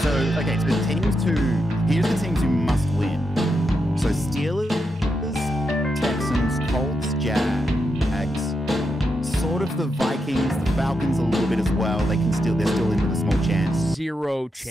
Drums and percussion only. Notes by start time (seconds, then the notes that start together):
0.03 kick, crash
0.70 snare, open hi-hat
1.03 kick
1.36 kick, open hi-hat
2.03 snare, open hi-hat
2.36 kick
2.69 kick, open hi-hat
3.36 snare, open hi-hat
3.69 kick
4.02 kick, open hi-hat
4.69 snare, open hi-hat
5.02 kick
5.35 open hi-hat
6.02 snare, open hi-hat
6.35 kick
6.68 kick, open hi-hat
7.35 snare, open hi-hat
7.68 kick
8.01 kick, open hi-hat
8.68 snare, open hi-hat
9.01 kick
9.34 kick, open hi-hat
10.00 snare, open hi-hat
10.35 snare
10.50 floor tom
10.66 kick, open hi-hat
11.32 snare, open hi-hat
11.66 kick
11.99 kick, open hi-hat
12.65 snare, open hi-hat
12.98 kick
13.31 kick, open hi-hat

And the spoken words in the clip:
So okay, so teams who here's the teams who must win. So Steelers, Texans, Colts, Jags, sort of the Vikings, the Falcons a little bit as well. They can still they're still in with a small chance. Zero chance.